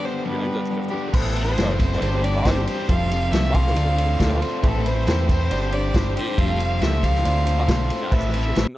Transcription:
Already playing: G2 D3 G3 B3 D4 G4
0.03 G3 B3 D4 G4 C5
0.25 G2 D3 G3 B3 D4 G4 B4
0.46 G3 B3 D4 G4
0.69 G3 B3 D4 G4
0.91 G2 D3 G3 B3 D4 G4
1.12 A1 A2 E3 B3 C4 E4 A4 B4 C5, kick, crash, tambourine
1.35 B3 C4 E4 A4 C5, ride
1.56 F#1 A2 E3 B3 C4 E4 A4 B4 C5, snare, ride, tambourine
1.78 B3 C4 E4 C5, kick, ride, tambourine
1.92 snare
2.00 G1 G2 D3 G3 C4 D4 G4 C5 D5, ride, tambourine
2.21 G3 C4 D4 G4 D5, ride, tambourine
2.44 G1 G2 D3 G3 C4 D4 G4 C5 D5, kick, snare, ride, tambourine
2.66 G3 C4 D4 G4 C5, ride, tambourine
2.87 F1 F2 C3 F3 G3 A3 C4 F4 G4 A4 F5, kick, ride, tambourine
3.11 F3 A3 C4 F4 A4, ride, tambourine
3.31 C2 F2 C3 F3 G3 A3 C4 F4 G4 A4 E5, snare, ride, tambourine
3.53 C4 F4 A4 F5, kick, ride
3.67 snare
3.75 D2 D3 A3 C4 D4 F4 A4 C5 D5, ride, tambourine
3.97 A3 C4 D4 F4 A4, ride, tambourine
4.19 D2 D3 A3 C4 D4 F4 A4 C5 D5, kick, snare, ride, tambourine
4.41 A3 C4 D4 F4 A4, ride, tambourine
4.62 A1 A2 E3 A3 C4 E4 A4 B4 C5, kick, ride, tambourine
4.85 A3 C4 E4 B4 C5, ride, tambourine
5.06 E2 A2 E3 A3 C4 E4 A4 B4 C5, snare, ride, tambourine
5.28 C4 E4 B4 C5, kick, ride, tambourine
5.49 G1 G2 D3 G3 C4 D4 G4 C5 D5, ride, tambourine
5.72 G3 C4 D4 G4 C5 D5, ride, tambourine
5.94 G1 G3 C4 D4 G4 C5 D5, kick, snare, ride, tambourine
6.15 G3 C4 D4 G4 C5, ride, tambourine
6.37 F1 F2 C3 F3 G3 A3 C4 F4 G4 A4 C5 F5, kick, ride, tambourine
6.59 F3 G3 A3 C4 F4 C5, ride, tambourine
6.80 C#2 F2 C3 F3 G3 A3 C4 F4 G4 A4 C5 E5 F5, snare, ride, tambourine
7.03 G3 F4 C5 F5, kick, ride, tambourine
7.15 snare
7.24 D2 D3 A3 C4 D4 F4 A4 C5 D5, ride, tambourine
7.46 A3 C4 D4 F4 C5, ride
7.67 B1 D3 A3 C4 D4 F4 C5 D5, kick, snare, ride, tambourine
7.90 A3 C4 D4 F4 C5, ride, tambourine
8.10 A1 A2 E3 A3 C4 E4 A4 B4 C5 E5, kick, tambourine, crash
8.33 A3 C4 E4 B4 E5, ride, tambourine
8.54 A1 A2 E3 A3 C4 E4 A4 B4 C5, snare, ride, tambourine

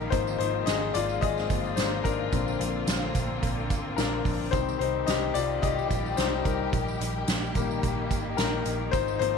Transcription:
Already playing: D#3 G3 A#3 D#4 A#4
0.10 G#1 F3 G#3 A#3 C4 D#4 F4 C5, kick, closed hi-hat, tambourine
0.27 tambourine
0.38 G#1 D#4 C5, closed hi-hat
0.66 G#1 G#4 D#5, snare, closed hi-hat, tambourine
0.94 G#1 F4 D5, closed hi-hat, tambourine
1.09 tambourine
1.21 G#1 G#4 D#5, kick, closed hi-hat, tambourine
1.37 snare, tambourine
1.50 G1 F3 A#3 C4, kick, closed hi-hat, tambourine
1.65 tambourine
1.76 G#1 D#4 C5, snare, closed hi-hat, tambourine
2.04 G#1 D4 A#4, kick, closed hi-hat, tambourine
2.32 A#1 D3 A#3 C4, kick, closed hi-hat, tambourine
2.48 tambourine
2.60 A#1, closed hi-hat
2.87 A#1, snare, closed hi-hat, tambourine
3.15 A#1, kick, closed hi-hat, tambourine
3.43 A#1, kick, closed hi-hat, tambourine
3.70 G#1, kick, closed hi-hat, tambourine
3.96 A#1 D4 A#4, snare, closed hi-hat, tambourine
4.25 A#1, kick, open hi-hat, tambourine
4.51 C2 D#3 G3 C4 D#4 G4 C5, kick, closed hi-hat, tambourine
4.69 tambourine
4.79 C2 D#4 C5, closed hi-hat
5.07 C2 G4 D#5, snare, closed hi-hat, tambourine
5.34 C2 F4 D5, closed hi-hat, tambourine
5.62 C2 G4 D#5, kick, closed hi-hat, tambourine
5.79 tambourine
5.91 A#1, kick, closed hi-hat, tambourine
6.06 tambourine
6.17 C2 D#4 C5, snare, closed hi-hat, tambourine
6.45 C2 D#4 A#4, kick, closed hi-hat, tambourine
6.73 A#1 D#3 A#3, kick, closed hi-hat, tambourine
6.88 tambourine
7.01 A#1, closed hi-hat
7.28 A#1, snare, closed hi-hat, tambourine
7.43 tambourine
7.55 A#1 D#3 G3 A#3, kick, closed hi-hat, tambourine
7.71 tambourine
7.83 A#1, kick, closed hi-hat, tambourine
8.11 G#1, kick, closed hi-hat, tambourine
8.37 A#1 D#4 A#4, snare, closed hi-hat, tambourine
8.66 A#1, closed hi-hat, tambourine
8.91 G#1 G#3 C4 D#4 F4 C5, kick, closed hi-hat, tambourine
9.08 tambourine
9.19 G#1 F3 A#3 C4 D#4 C5, closed hi-hat

